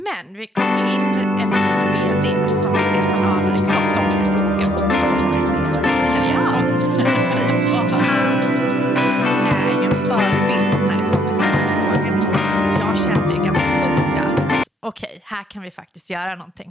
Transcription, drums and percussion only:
0.59 cabasa soft
0.86 cabasa medium
0.99 cabasa soft
1.13 cabasa soft
1.40 cabasa medium
1.54 cabasa soft
1.68 cabasa soft
1.95 cabasa medium
2.08 cabasa soft
2.21 cabasa soft
2.48 cabasa medium
2.62 cabasa soft
2.76 cabasa soft
3.03 cabasa medium
3.16 cabasa soft
3.30 cabasa soft
3.57 cabasa medium
3.71 cabasa soft
3.84 cabasa soft
4.10 cabasa medium
4.24 cabasa soft
4.37 cabasa soft
4.64 cabasa medium
4.78 cabasa soft
4.91 cabasa soft
5.18 cabasa medium
5.32 cabasa soft
5.46 cabasa soft
5.73 cabasa medium
5.87 cabasa soft
6.00 cabasa soft
6.27 cabasa medium
6.41 cabasa soft
6.54 cabasa soft
6.80 cabasa medium
6.94 cabasa soft
7.08 cabasa soft
7.35 cabasa medium
7.48 cabasa soft
7.62 cabasa soft
7.88 cabasa medium
8.02 cabasa soft
8.16 cabasa soft
8.42 cabasa medium
8.56 cabasa soft
8.70 cabasa soft
8.96 cabasa medium
9.10 cabasa soft
9.24 cabasa soft
9.51 low conga medium
9.51 cabasa medium
9.65 cabasa soft
9.78 cabasa soft
9.91 low conga medium
10.05 cabasa medium
10.19 cabasa soft
10.32 low conga medium
10.32 cabasa soft
10.59 cabasa medium
10.72 low conga medium
10.72 cabasa soft
10.86 cabasa soft
11.13 low conga medium
11.13 cabasa medium
11.27 cabasa soft
11.40 cabasa soft
11.53 low conga medium
11.67 cabasa medium
11.81 cabasa soft
11.95 low conga medium
11.95 cabasa soft
12.21 cabasa medium
12.35 low conga medium
12.35 cabasa soft
12.49 cabasa soft
12.75 low conga medium
12.75 cabasa medium
12.89 cabasa soft
13.02 cabasa soft
13.15 low conga medium
13.29 cabasa medium
13.43 cabasa soft
13.56 low conga medium
13.56 cabasa soft
13.83 cabasa medium
13.97 low conga medium
13.97 cabasa soft
14.11 cabasa soft
14.37 low conga medium
14.37 cabasa medium
14.51 cabasa soft

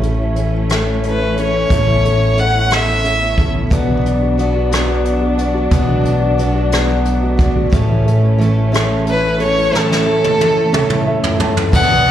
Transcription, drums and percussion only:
0.03 closed hi-hat soft
0.36 closed hi-hat soft
0.69 cross-stick medium
0.69 closed hi-hat medium
1.03 closed hi-hat soft
1.37 closed hi-hat soft
1.70 kick medium
1.70 closed hi-hat medium
2.05 closed hi-hat soft
2.38 closed hi-hat soft
2.70 cross-stick medium
2.70 closed hi-hat medium
3.05 closed hi-hat soft
3.38 kick medium
3.38 closed hi-hat soft
3.71 kick medium
3.71 closed hi-hat medium
4.06 closed hi-hat soft
4.39 closed hi-hat soft
4.72 cross-stick medium
4.72 closed hi-hat medium
5.05 closed hi-hat soft
5.39 closed hi-hat soft
5.71 kick medium
5.71 closed hi-hat medium
6.05 closed hi-hat soft
6.39 closed hi-hat soft
6.72 cross-stick medium
6.72 closed hi-hat medium
7.05 closed hi-hat soft
7.39 kick medium
7.39 closed hi-hat soft
7.73 kick medium
7.73 closed hi-hat medium
8.08 closed hi-hat soft
8.41 closed hi-hat soft
8.74 cross-stick medium
8.74 closed hi-hat medium
9.07 closed hi-hat soft
9.40 closed hi-hat soft
9.75 snare medium
9.92 snare soft
10.24 high tom medium
10.41 high tom medium
10.74 mid tom medium
10.90 mid tom medium
11.24 floor tom medium
11.40 floor tom medium
11.57 floor tom medium
11.73 kick loud
11.73 crash medium
12.08 closed hi-hat soft

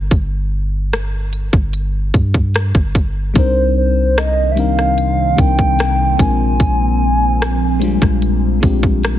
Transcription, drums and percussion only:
0.11 kick loud
0.11 closed hi-hat medium
0.93 cross-stick loud
0.93 closed hi-hat medium
1.33 closed hi-hat medium
1.53 kick medium
1.73 closed hi-hat medium
2.14 kick medium
2.14 closed hi-hat medium
2.34 kick medium
2.54 cross-stick loud
2.54 closed hi-hat medium
2.75 kick loud
2.95 kick medium
2.95 closed hi-hat medium
3.35 kick medium
3.35 closed hi-hat medium
4.18 cross-stick loud
4.18 closed hi-hat medium
4.57 closed hi-hat medium
4.79 cross-stick medium
4.98 closed hi-hat medium
5.38 kick medium
5.38 closed hi-hat medium
5.59 kick medium
5.79 cross-stick loud
5.79 closed hi-hat medium
6.19 kick medium
6.19 closed hi-hat medium
6.60 kick medium
6.60 closed hi-hat medium
7.42 cross-stick loud
7.42 closed hi-hat medium
7.82 closed hi-hat medium
8.02 kick medium
8.02 cross-stick medium
8.22 closed hi-hat medium
8.63 kick medium
8.63 closed hi-hat medium
8.83 kick medium
9.03 cross-stick loud
9.03 closed hi-hat medium

